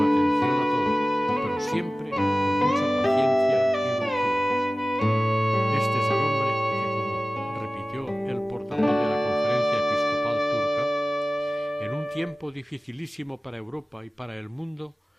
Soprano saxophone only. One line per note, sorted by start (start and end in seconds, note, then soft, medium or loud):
0.00 1.39 B4 medium
1.37 1.49 C#5 soft
1.48 1.58 B4 soft
1.57 1.69 A4 medium
1.67 1.74 B4 medium
2.12 2.20 C#5 medium
2.18 2.63 B4 medium
2.62 3.07 D5 medium
3.06 3.76 E5 medium
3.74 3.99 D5 medium
4.00 4.71 B4 medium
4.76 5.01 B4 medium
5.00 8.05 C#5 medium
8.79 12.37 D5 medium